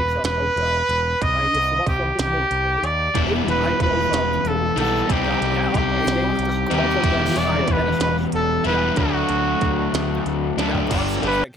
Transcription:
0.00 0.16 E1 medium
0.00 0.21 B4 loud
0.23 0.48 E1 medium
0.23 1.24 B4 loud
0.23 snare loud
0.23 closed hi-hat medium
0.56 0.81 E1 medium
0.56 closed hi-hat medium
0.89 1.13 E1 medium
0.89 closed hi-hat medium
1.22 1.46 C2 medium
1.22 1.87 D#5 loud
1.22 kick loud
1.22 closed hi-hat medium
1.54 1.78 C2 medium
1.54 closed hi-hat medium
1.86 2.11 C2 medium
1.86 2.17 G4 medium
1.86 kick medium
1.86 closed hi-hat medium
2.19 2.43 C2 medium
2.19 2.87 G4 medium
2.19 snare loud
2.19 closed hi-hat medium
2.51 2.75 C2 medium
2.51 closed hi-hat medium
2.83 3.08 D#2 medium
2.83 3.22 D5 medium
2.83 closed hi-hat medium
3.14 3.40 E1 medium
3.14 4.75 E3 medium
3.14 4.77 G3 medium
3.14 4.76 B3 medium
3.14 4.75 E4 medium
3.14 kick loud
3.14 closed hi-hat medium
3.47 3.72 E1 medium
3.47 3.79 B4 medium
3.47 closed hi-hat medium
3.80 4.05 E1 medium
3.80 4.49 B4 loud
3.80 kick medium
3.80 closed hi-hat medium
4.12 4.37 E1 medium
4.12 snare loud
4.12 closed hi-hat medium
4.44 4.69 E1 medium
4.44 4.79 A4 medium
4.44 closed hi-hat medium
4.76 5.01 B1 medium
4.76 5.09 E3 medium
4.76 5.09 G3 medium
4.76 5.08 B3 medium
4.76 5.07 E4 medium
4.76 5.13 A4 medium
4.76 closed hi-hat medium
5.09 5.34 C2 medium
5.09 6.69 C3 medium
5.09 6.69 G3 medium
5.09 6.70 C4 medium
5.09 6.69 D#4 medium
5.09 5.75 G4 medium
5.09 kick loud
5.09 closed hi-hat medium
5.41 5.66 C2 medium
5.41 closed hi-hat medium
5.74 5.99 C2 medium
5.74 6.69 G4 medium
5.74 kick medium
5.74 closed hi-hat medium
6.06 6.31 C2 medium
6.06 snare loud
6.06 closed hi-hat medium
6.39 6.63 C2 medium
6.39 closed hi-hat medium
6.70 6.96 D#2 medium
6.70 7.02 C3 medium
6.70 7.02 G3 medium
6.70 7.02 C4 medium
6.70 7.01 D#4 medium
6.70 7.40 G4 loud
6.70 closed hi-hat medium
7.03 7.28 E1 medium
7.03 8.63 E3 medium
7.03 8.63 G3 medium
7.03 8.64 B3 medium
7.03 8.63 E4 medium
7.03 kick loud
7.03 closed hi-hat medium
7.36 7.61 E1 medium
7.36 7.73 D5 loud
7.36 closed hi-hat medium
7.68 7.92 E1 medium
7.68 kick medium
7.68 closed hi-hat medium
7.72 8.02 B4 medium
8.00 8.25 E1 medium
8.00 8.16 B4 medium
8.00 snare loud
8.00 closed hi-hat medium
8.32 8.58 E1 medium
8.32 8.64 A4 medium
8.32 closed hi-hat medium
8.65 8.90 E1 medium
8.65 8.97 E3 medium
8.65 8.96 G3 medium
8.65 8.96 B3 medium
8.65 8.95 E4 medium
8.65 9.00 B4 medium
8.65 closed hi-hat medium
8.96 9.22 D2 medium
8.96 10.57 D3 medium
8.96 10.57 F#3 medium
8.96 10.57 A3 medium
8.96 10.58 D4 medium
8.96 10.27 F#4 medium
8.96 kick loud
8.96 closed hi-hat medium
9.29 9.54 D2 medium
9.29 closed hi-hat medium
9.61 9.86 D2 medium
9.61 kick medium
9.61 closed hi-hat medium
9.93 10.18 D2 medium
9.93 snare loud
9.93 closed hi-hat medium
10.26 10.50 D2 medium
10.26 closed hi-hat medium
10.57 10.82 D2 medium
10.57 10.90 D3 medium
10.57 10.90 F#3 medium
10.57 10.89 A3 medium
10.57 10.89 D4 medium
10.57 snare medium
10.57 closed hi-hat medium
10.75 floor tom medium
10.90 11.17 G1 medium
10.90 11.23 G2 medium
10.90 11.23 D3 medium
10.90 11.23 G3 medium
10.90 11.23 B3 loud
10.90 11.25 D4 loud
10.90 11.24 G4 loud
10.90 kick loud
10.90 closed hi-hat medium
10.90 crash loud
11.22 11.44 G1 medium
11.22 11.44 G2 medium
11.22 11.44 D3 medium
11.22 11.44 G3 medium
11.22 11.44 B3 medium
11.22 11.44 D4 medium
11.22 11.44 G4 medium
11.22 closed hi-hat medium
11.27 11.44 B4 medium

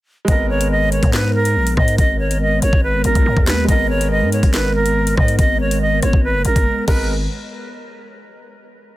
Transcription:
0.25 1.00 G#1 loud
0.25 3.63 G#3 medium
0.25 6.84 G#3 medium
0.25 6.84 B3 medium
0.25 3.65 B3 medium
0.25 3.65 A#4 medium
0.25 0.47 D#5 medium
0.25 kick loud
0.25 closed hi-hat medium
0.32 3.66 A#4 medium
0.50 0.68 C#5 medium
0.61 closed hi-hat medium
0.71 0.90 D#5 medium
0.92 1.11 C#5 medium
0.92 closed hi-hat medium
1.03 1.57 G#2 loud
1.03 kick loud
1.03 closed hi-hat medium
1.13 1.32 B4 medium
1.13 snare loud
1.13 clap loud
1.34 1.74 A#4 loud
1.45 closed hi-hat medium
1.56 1.76 A#1 loud
1.67 closed hi-hat medium
1.77 1.97 G#2 loud
1.77 1.96 D#5 medium
1.77 kick medium
1.77 cross-stick loud
1.88 closed hi-hat medium
1.98 2.60 G#1 loud
1.98 2.17 D#5 loud
1.98 kick loud
1.98 closed hi-hat medium
2.20 2.38 C#5 medium
2.31 closed hi-hat medium
2.41 2.60 D#5 medium
2.62 2.72 G#1 loud
2.62 2.81 C#5 medium
2.62 closed hi-hat medium
2.73 3.03 G#1 loud
2.73 kick loud
2.83 3.02 B4 medium
3.04 3.15 G#1 loud
3.04 3.45 A#4 medium
3.04 closed hi-hat medium
3.15 3.26 B1 loud
3.15 kick medium
3.15 closed hi-hat medium
3.26 3.36 G#2 loud
3.37 3.67 D#2 loud
3.37 kick loud
3.47 3.66 B4 medium
3.47 cross-stick loud
3.47 snare loud
3.47 clap loud
3.47 closed hi-hat medium
3.65 4.23 G#1 loud
3.65 6.82 G#3 medium
3.65 6.84 B3 medium
3.65 kick loud
3.65 closed hi-hat medium
3.69 6.85 A#4 medium
3.69 3.87 D#5 loud
3.90 4.08 C#5 medium
4.01 closed hi-hat medium
4.11 4.30 D#5 medium
4.22 4.42 G#2 loud
4.32 4.51 C#5 medium
4.32 closed hi-hat medium
4.43 5.15 G#1 loud
4.43 kick loud
4.43 closed hi-hat medium
4.54 4.72 B4 medium
4.54 snare loud
4.54 clap loud
4.75 5.15 A#4 medium
4.86 closed hi-hat medium
5.07 closed hi-hat medium
5.17 5.38 G#2 loud
5.17 5.36 D#5 medium
5.17 kick medium
5.17 cross-stick loud
5.28 closed hi-hat medium
5.39 6.00 G#1 loud
5.39 5.58 D#5 loud
5.39 kick loud
5.39 closed hi-hat medium
5.60 5.79 C#5 medium
5.71 closed hi-hat medium
5.82 6.00 D#5 medium
6.03 6.13 G#1 loud
6.03 6.21 C#5 medium
6.03 cross-stick loud
6.03 closed hi-hat medium
6.13 6.36 G#1 loud
6.13 kick loud
6.24 6.43 B4 medium
6.35 6.45 F#1 loud
6.45 6.55 G#1 loud
6.45 6.85 A#4 medium
6.45 closed hi-hat medium
6.56 6.66 F#1 loud
6.56 kick medium
6.56 closed hi-hat medium
6.88 7.27 G#1 loud
6.88 7.08 G#3 medium
6.88 7.08 B3 medium
6.88 7.08 A#4 medium
6.88 7.07 B4 medium
6.88 kick loud
6.88 crash medium

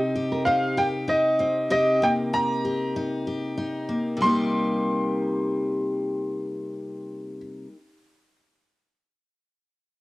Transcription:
0.00 1.69 C3 medium
0.00 1.39 C4 medium
0.00 0.46 D#4 medium
0.00 0.15 G4 medium
0.00 0.49 D#5 medium
0.15 0.77 G4 medium
0.32 0.46 A#4 medium
0.45 1.07 D#4 medium
0.45 0.77 C5 medium
0.45 0.78 F5 medium
0.77 1.70 G4 medium
0.77 0.94 A#4 medium
0.77 0.85 G5 medium
1.08 2.33 D#4 medium
1.08 1.68 D#5 medium
1.39 2.02 C4 medium
1.39 1.56 C5 medium
1.70 4.16 C3 medium
1.70 2.64 G4 medium
1.70 2.04 D#5 loud
2.02 3.88 A#3 medium
2.02 2.10 G5 loud
2.33 2.96 D#4 medium
2.33 2.92 A#5 medium
2.65 3.27 G4 medium
2.96 3.57 D#4 medium
3.27 4.29 G4 medium
3.58 4.26 D#4 medium
3.89 4.23 A#3 medium
4.17 7.67 C3 medium
4.17 7.71 G3 medium
4.22 7.74 A#3 medium
4.22 7.36 C6 medium
4.26 7.76 D#4 medium
4.26 7.79 G4 medium

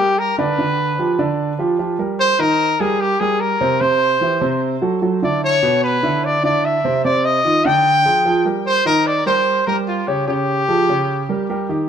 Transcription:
0.00 0.31 G3 medium
0.00 0.20 G4 loud
0.00 0.31 G4 medium
0.00 0.31 A#4 medium
0.19 0.38 A#4 medium
0.38 0.55 D3 medium
0.38 0.55 D4 medium
0.38 1.35 B4 medium
0.38 0.55 D5 medium
0.59 0.91 D3 medium
0.59 0.92 D4 medium
0.59 0.92 D5 medium
0.98 1.15 F3 medium
0.98 1.15 F4 medium
0.98 1.15 G4 medium
1.19 1.52 D3 medium
1.19 1.52 D4 medium
1.19 1.52 D5 medium
1.59 1.75 F3 medium
1.59 1.76 F4 medium
1.59 1.76 G4 medium
1.79 1.96 F3 medium
1.79 1.96 F4 medium
1.79 1.96 G4 medium
1.99 2.32 G3 medium
1.99 2.32 G4 medium
1.99 2.32 A#4 medium
2.20 2.41 C5 loud
2.39 2.72 D#3 medium
2.39 2.73 D#4 medium
2.39 2.82 A#4 loud
2.39 2.73 D#5 medium
2.80 3.13 G3 medium
2.80 3.13 G4 medium
2.80 3.02 G#4 medium
2.80 3.13 A#4 medium
3.00 3.21 G4 medium
3.20 3.54 G3 medium
3.20 3.54 G4 medium
3.20 3.42 G#4 medium
3.20 3.54 A#4 medium
3.40 3.82 A#4 medium
3.61 3.77 C3 medium
3.61 3.77 C4 medium
3.61 3.78 C5 medium
3.81 4.14 C3 medium
3.81 4.14 C4 medium
3.81 4.62 C5 loud
3.81 4.14 C5 medium
4.21 4.38 E3 medium
4.21 4.38 E4 medium
4.21 4.38 G4 medium
4.41 4.75 C3 medium
4.41 4.75 C4 medium
4.41 4.75 C5 medium
4.82 4.98 F#3 medium
4.82 4.99 F#4 medium
4.82 4.99 A4 medium
5.02 5.19 F#3 medium
5.02 5.19 F#4 medium
5.02 5.19 A4 medium
5.22 5.56 D3 medium
5.22 5.56 D4 medium
5.22 5.56 E4 medium
5.22 5.42 D5 medium
5.44 5.81 C#5 loud
5.63 5.96 B2 medium
5.63 5.96 B3 medium
5.63 5.96 B4 medium
5.84 6.26 B4 medium
6.03 6.36 D3 medium
6.03 6.37 D4 medium
6.03 6.37 E4 medium
6.25 6.44 D5 loud
6.43 6.77 D3 medium
6.43 6.77 D4 medium
6.43 6.77 E4 medium
6.43 6.66 D5 loud
6.65 7.04 E5 medium
6.85 7.01 C3 medium
6.85 7.01 C4 medium
6.85 7.01 C5 medium
7.05 7.38 C3 medium
7.05 7.38 C4 medium
7.05 7.38 C5 medium
7.05 7.26 D5 loud
7.25 7.67 D#5 loud
7.45 7.62 D#3 medium
7.45 7.62 D#4 medium
7.45 7.62 F4 medium
7.65 7.98 D3 medium
7.65 7.98 D4 medium
7.65 7.99 D5 medium
7.65 8.46 G5 loud
8.05 8.22 F3 medium
8.05 8.22 F4 medium
8.05 8.22 G#4 medium
8.25 8.42 F3 medium
8.25 8.42 F4 medium
8.25 8.42 G#4 medium
8.45 8.79 G3 medium
8.45 8.79 G4 medium
8.45 8.79 A#4 medium
8.66 8.85 C5 loud
8.85 9.19 D#3 medium
8.85 9.19 D#4 medium
8.85 9.08 A#4 medium
8.85 9.19 D#5 medium
9.07 9.26 D5 medium
9.26 9.59 G3 medium
9.26 9.60 G4 medium
9.26 9.60 A#4 medium
9.26 9.64 C5 medium
9.67 10.00 G3 medium
9.67 10.01 G4 medium
9.67 9.76 A#4 medium
9.67 10.01 A#4 medium
9.88 10.09 F4 medium
10.07 10.24 C#3 medium
10.07 10.24 C#4 medium
10.07 10.27 G4 medium
10.07 10.24 C#5 medium
10.28 10.61 C#3 medium
10.28 10.61 C#4 medium
10.28 11.45 G4 medium
10.28 10.61 C#5 medium
10.68 10.85 F3 medium
10.68 10.85 F4 medium
10.68 10.85 G#4 medium
10.89 11.22 C#3 medium
10.89 11.22 C#4 medium
10.89 11.22 C#5 medium
11.29 11.46 G3 medium
11.29 11.46 G4 medium
11.29 11.46 A#4 medium
11.50 11.66 G3 medium
11.50 11.66 G4 medium
11.50 11.66 A#4 medium
11.69 11.86 D#3 medium
11.69 11.86 D#4 medium
11.69 11.86 G4 medium

